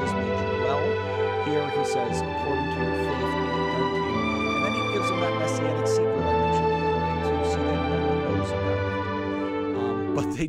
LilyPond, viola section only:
\new Staff \with { instrumentName = "Viola section" } { \time 6/8 \key e \minor \tempo 4. = 58 << { a'2. | g'2. | a'2.~ | a'2. |
b'4. a'8 g'8 fis'8 | } \\ { b'2. | d'2. | c'2. | d'2.~ |
d'4. r4. | } >> }